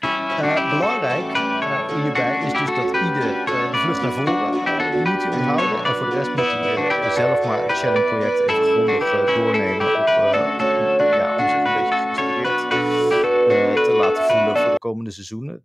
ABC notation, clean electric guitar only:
X:1
M:4/4
L:1/16
Q:1/4=114
K:Amix
V:1 name="Clean electric guitar"
[CE]3 [DF] [EG]2 [FA]4 [GB]2 [Ac]4 | [DF]3 [EG] [FA]2 [GB]4 [Ac]2 [Bd]4 | [DF]3 [EG] [FA]2 [GB]4 [Ac]2 [Bd]4 | [B,E]3 [DF] [EG]2 [FA]4 [GB]2 [Bd]4 |
[EA]3 [DF] [EG]2 [CE]2 [EA]2 [EG]2 [GB]2 [FA]2 | [FA]3 [DF] [FA]2 [DF]2 [FB]2 [FA]2 [Ac]2 [FB]2 | [FB]3 [EG] [FA]2 [DF]2 [FB]2 [FA]2 [FB]2 [FA]2 |]